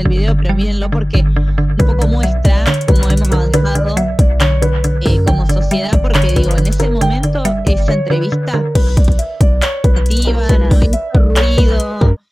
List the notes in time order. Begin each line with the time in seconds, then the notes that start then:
0.05 G1 D3
0.28 D3
0.49 G3
0.92 D3
1.14 G1 D3
1.36 D3
1.58 D3
1.79 B1 D3 B4, kick, closed hi-hat
2.01 D3 D5, closed hi-hat
2.23 F#3 E5, closed hi-hat
2.45 B1 D5, kick, closed hi-hat
2.67 D3 C#5, clap, closed hi-hat
2.74 closed hi-hat
2.81 closed hi-hat
2.88 B1 D3 B4, kick, closed hi-hat
2.96 closed hi-hat
3.03 closed hi-hat
3.10 D3, closed hi-hat
3.17 closed hi-hat
3.25 closed hi-hat
3.32 D3 A#4, closed hi-hat
3.54 D3 B4, closed hi-hat
3.75 D3 D5, closed hi-hat
3.97 F#3 E5, closed hi-hat
4.19 B1 D5, kick, closed hi-hat
4.40 D3 C#5, clap, closed hi-hat
4.62 D3 B4, closed hi-hat
4.84 D3, closed hi-hat
5.05 F#2 D3 A#4, kick, open hi-hat
5.27 G1 D3 G5, kick, closed hi-hat
5.49 D3 D5, closed hi-hat
5.71 G3 E5, closed hi-hat
5.92 G1 D5, kick, closed hi-hat
6.15 D3 C#5, clap, closed hi-hat
6.22 B1, closed hi-hat
6.29 closed hi-hat
6.36 G1 D3 B4, kick, closed hi-hat
6.44 closed hi-hat
6.51 closed hi-hat
6.58 D3, closed hi-hat
6.65 closed hi-hat
6.73 closed hi-hat
6.80 D3 A#4, closed hi-hat
7.01 D3 G5, closed hi-hat
7.23 D3 D5, closed hi-hat
7.45 G3 E5, closed hi-hat
7.67 G1 D5, kick, closed hi-hat
7.88 D3 C#5
8.10 D3 B4
8.32 D3
8.54 D3 A#4
8.75 B1 B4, kick, closed hi-hat, crash
8.97 B1 D5, kick, closed hi-hat
9.04 kick, closed hi-hat
9.12 closed hi-hat
9.19 E5, closed hi-hat
9.41 B1 D5, kick, closed hi-hat
9.62 C#5, clap, closed hi-hat
9.84 B1 B4, kick, closed hi-hat
10.06 closed hi-hat
10.11 closed hi-hat
10.17 closed hi-hat
10.22 closed hi-hat
10.27 A#4
10.49 B1 B4, kick, closed hi-hat
10.71 B1 D5, kick, open hi-hat
10.82 kick
10.93 E5, closed hi-hat
11.14 B1 D5, kick
11.36 C#5, clap, closed hi-hat
11.58 B1 B4, kick, closed hi-hat
11.80 closed hi-hat
12.01 F#2 A#4, kick